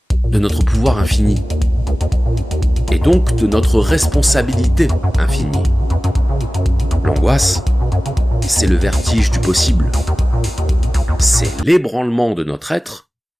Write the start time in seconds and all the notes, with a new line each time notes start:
0.10 D#2, kick, closed hi-hat
0.24 A#2
0.36 D#2
0.49 D#2, closed hi-hat
0.61 kick, closed hi-hat
0.75 D#3, closed hi-hat
0.86 C#2, closed hi-hat
1.00 D#2
1.11 D#2, kick, closed hi-hat
1.25 A#2
1.36 D#2, closed hi-hat
1.50 D#2, closed hi-hat
1.62 kick, closed hi-hat
1.75 D#3
1.87 C#2, closed hi-hat
2.01 D#2, closed hi-hat
2.12 D#2, kick, closed hi-hat
2.26 A#2
2.37 D#2, closed hi-hat
2.51 D#2, closed hi-hat
2.62 kick, closed hi-hat
2.76 D#3, closed hi-hat
2.88 C#2, kick, closed hi-hat
3.01 D#2
3.13 D#2, kick, closed hi-hat
3.27 A#2
3.38 D#2, closed hi-hat
3.52 D#2, closed hi-hat
3.63 kick, closed hi-hat
3.77 D#3
3.88 C#2, closed hi-hat
4.02 D#2, closed hi-hat
4.14 F#2, kick, closed hi-hat
4.27 C#3
4.39 F#2
4.53 F#2, closed hi-hat
4.64 kick, closed hi-hat
4.78 F#3, closed hi-hat
4.89 E2, closed hi-hat
5.03 F#2
5.14 F#2, kick, closed hi-hat
5.28 C#3
5.40 F#2, closed hi-hat
5.54 F#2, closed hi-hat
5.65 kick, closed hi-hat
5.79 F#3
5.90 E2, closed hi-hat
6.04 F#2, closed hi-hat
6.15 F#2, kick, closed hi-hat
6.29 C#3
6.41 F#2, closed hi-hat
6.54 F#2, closed hi-hat
6.66 kick, closed hi-hat
6.80 F#3, closed hi-hat
6.91 E2, kick, closed hi-hat
7.05 F#2
7.16 F#2, kick, closed hi-hat
7.30 C#3
7.41 F#2, closed hi-hat
7.55 E2, closed hi-hat
7.67 kick, closed hi-hat
7.80 B2
7.92 F#2, closed hi-hat
8.06 C#3, closed hi-hat
8.17 D#2, kick, closed hi-hat
8.31 A#2
8.42 D#2, open hi-hat
8.56 D#2, closed hi-hat
8.68 kick, closed hi-hat
8.81 D#3, closed hi-hat
8.93 C#2, open hi-hat
9.06 D#2
9.18 D#2, kick, closed hi-hat
9.32 A#2
9.43 D#2, open hi-hat
9.57 D#2, closed hi-hat
9.68 kick, closed hi-hat
9.82 D#3
9.94 C#2, open hi-hat
10.07 D#2, closed hi-hat
10.19 D#2, kick, closed hi-hat
10.32 A#2
10.44 D#2, open hi-hat
10.58 D#2, closed hi-hat
10.69 kick, closed hi-hat
10.83 D#3, closed hi-hat
10.94 C#2, kick, open hi-hat
11.08 D#2
11.20 D#2, kick, closed hi-hat
11.33 A#2
11.45 D#2, open hi-hat
11.59 D#2, closed hi-hat